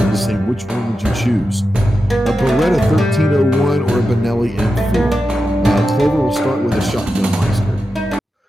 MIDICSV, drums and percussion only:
0, 0, Header, 1, 4, 480
1, 0, Start_track
1, 0, Tempo, 707547
1, 1191, Time_signature, 4, 2, 24, 8
1, 5557, End_track
2, 0, Start_track
2, 0, Title_t, "Darbuka"
2, 222, Note_on_c, 9, 62, 24
2, 290, Note_off_c, 9, 62, 0
2, 465, Note_on_c, 9, 63, 70
2, 533, Note_off_c, 9, 63, 0
2, 704, Note_on_c, 9, 64, 78
2, 771, Note_off_c, 9, 64, 0
2, 1067, Note_on_c, 9, 62, 25
2, 1135, Note_off_c, 9, 62, 0
2, 1184, Note_on_c, 9, 64, 91
2, 1252, Note_off_c, 9, 64, 0
2, 1423, Note_on_c, 9, 62, 26
2, 1491, Note_off_c, 9, 62, 0
2, 1665, Note_on_c, 9, 63, 67
2, 1733, Note_off_c, 9, 63, 0
2, 1789, Note_on_c, 9, 62, 25
2, 1857, Note_off_c, 9, 62, 0
2, 1906, Note_on_c, 9, 64, 93
2, 1974, Note_off_c, 9, 64, 0
2, 2151, Note_on_c, 9, 62, 28
2, 2218, Note_off_c, 9, 62, 0
2, 2391, Note_on_c, 9, 63, 79
2, 2458, Note_off_c, 9, 63, 0
2, 2625, Note_on_c, 9, 64, 81
2, 2693, Note_off_c, 9, 64, 0
2, 2988, Note_on_c, 9, 62, 28
2, 3056, Note_off_c, 9, 62, 0
2, 3105, Note_on_c, 9, 64, 97
2, 3173, Note_off_c, 9, 64, 0
2, 3347, Note_on_c, 9, 62, 27
2, 3415, Note_off_c, 9, 62, 0
2, 3587, Note_on_c, 9, 63, 67
2, 3655, Note_off_c, 9, 63, 0
2, 3713, Note_on_c, 9, 62, 28
2, 3781, Note_off_c, 9, 62, 0
2, 3829, Note_on_c, 9, 64, 82
2, 3897, Note_off_c, 9, 64, 0
2, 3952, Note_on_c, 9, 62, 27
2, 4020, Note_off_c, 9, 62, 0
2, 4312, Note_on_c, 9, 63, 76
2, 4380, Note_off_c, 9, 63, 0
2, 4550, Note_on_c, 9, 63, 48
2, 4610, Note_on_c, 9, 62, 55
2, 4618, Note_off_c, 9, 63, 0
2, 4670, Note_on_c, 9, 63, 65
2, 4678, Note_off_c, 9, 62, 0
2, 4731, Note_on_c, 9, 62, 69
2, 4738, Note_off_c, 9, 63, 0
2, 4790, Note_on_c, 9, 63, 70
2, 4798, Note_off_c, 9, 62, 0
2, 4854, Note_on_c, 9, 62, 80
2, 4858, Note_off_c, 9, 63, 0
2, 4913, Note_on_c, 9, 63, 88
2, 4922, Note_off_c, 9, 62, 0
2, 4975, Note_on_c, 9, 62, 85
2, 4981, Note_off_c, 9, 63, 0
2, 5032, Note_on_c, 9, 64, 96
2, 5043, Note_off_c, 9, 62, 0
2, 5100, Note_off_c, 9, 64, 0
2, 5513, Note_on_c, 9, 63, 74
2, 5557, Note_off_c, 9, 63, 0
2, 5557, End_track
3, 0, Start_track
3, 0, Title_t, "Frame drum"
3, 473, Note_on_c, 9, 64, 61
3, 541, Note_off_c, 9, 64, 0
3, 713, Note_on_c, 9, 64, 82
3, 781, Note_off_c, 9, 64, 0
3, 1191, Note_on_c, 9, 64, 75
3, 1259, Note_off_c, 9, 64, 0
3, 1675, Note_on_c, 9, 64, 61
3, 1743, Note_off_c, 9, 64, 0
3, 1917, Note_on_c, 9, 64, 86
3, 1985, Note_off_c, 9, 64, 0
3, 2397, Note_on_c, 9, 64, 61
3, 2465, Note_off_c, 9, 64, 0
3, 2633, Note_on_c, 9, 64, 86
3, 2701, Note_off_c, 9, 64, 0
3, 3115, Note_on_c, 9, 64, 84
3, 3183, Note_off_c, 9, 64, 0
3, 3595, Note_on_c, 9, 64, 69
3, 3663, Note_off_c, 9, 64, 0
3, 3836, Note_on_c, 9, 64, 83
3, 3904, Note_off_c, 9, 64, 0
3, 4318, Note_on_c, 9, 64, 73
3, 4386, Note_off_c, 9, 64, 0
3, 4556, Note_on_c, 9, 64, 85
3, 4624, Note_off_c, 9, 64, 0
3, 5039, Note_on_c, 9, 64, 85
3, 5106, Note_off_c, 9, 64, 0
3, 5517, Note_on_c, 9, 64, 64
3, 5557, Note_off_c, 9, 64, 0
3, 5557, End_track
4, 0, Start_track
4, 0, Title_t, "Riq"
4, 474, Note_on_c, 9, 54, 45
4, 542, Note_off_c, 9, 54, 0
4, 714, Note_on_c, 9, 54, 65
4, 782, Note_off_c, 9, 54, 0
4, 1191, Note_on_c, 9, 54, 57
4, 1259, Note_off_c, 9, 54, 0
4, 1432, Note_on_c, 9, 54, 16
4, 1500, Note_off_c, 9, 54, 0
4, 1555, Note_on_c, 9, 54, 18
4, 1623, Note_off_c, 9, 54, 0
4, 1675, Note_on_c, 9, 54, 49
4, 1743, Note_off_c, 9, 54, 0
4, 1915, Note_on_c, 9, 54, 59
4, 1983, Note_off_c, 9, 54, 0
4, 2393, Note_on_c, 9, 54, 49
4, 2461, Note_off_c, 9, 54, 0
4, 2634, Note_on_c, 9, 54, 66
4, 2702, Note_off_c, 9, 54, 0
4, 3112, Note_on_c, 9, 54, 54
4, 3180, Note_off_c, 9, 54, 0
4, 3350, Note_on_c, 9, 54, 17
4, 3418, Note_off_c, 9, 54, 0
4, 3475, Note_on_c, 9, 54, 16
4, 3543, Note_off_c, 9, 54, 0
4, 3594, Note_on_c, 9, 54, 51
4, 3662, Note_off_c, 9, 54, 0
4, 3714, Note_on_c, 9, 54, 17
4, 3782, Note_off_c, 9, 54, 0
4, 3834, Note_on_c, 9, 54, 65
4, 3902, Note_off_c, 9, 54, 0
4, 3956, Note_on_c, 9, 54, 17
4, 4023, Note_off_c, 9, 54, 0
4, 4077, Note_on_c, 9, 54, 19
4, 4145, Note_off_c, 9, 54, 0
4, 4312, Note_on_c, 9, 54, 51
4, 4380, Note_off_c, 9, 54, 0
4, 4557, Note_on_c, 9, 54, 60
4, 4619, Note_off_c, 9, 54, 0
4, 4619, Note_on_c, 9, 54, 68
4, 4675, Note_off_c, 9, 54, 0
4, 4675, Note_on_c, 9, 54, 65
4, 4737, Note_off_c, 9, 54, 0
4, 4737, Note_on_c, 9, 54, 65
4, 4796, Note_off_c, 9, 54, 0
4, 4796, Note_on_c, 9, 54, 67
4, 4852, Note_off_c, 9, 54, 0
4, 4852, Note_on_c, 9, 54, 74
4, 4911, Note_off_c, 9, 54, 0
4, 4911, Note_on_c, 9, 54, 89
4, 4973, Note_off_c, 9, 54, 0
4, 4973, Note_on_c, 9, 54, 98
4, 5032, Note_off_c, 9, 54, 0
4, 5032, Note_on_c, 9, 54, 65
4, 5100, Note_off_c, 9, 54, 0
4, 5275, Note_on_c, 9, 54, 17
4, 5343, Note_off_c, 9, 54, 0
4, 5403, Note_on_c, 9, 54, 19
4, 5471, Note_off_c, 9, 54, 0
4, 5518, Note_on_c, 9, 54, 51
4, 5557, Note_off_c, 9, 54, 0
4, 5557, End_track
0, 0, End_of_file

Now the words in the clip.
I'm just saying which one would you choose? A Beretta 1301 or a Benelli M4? Uh, Clover will start with a Shotgun Meister.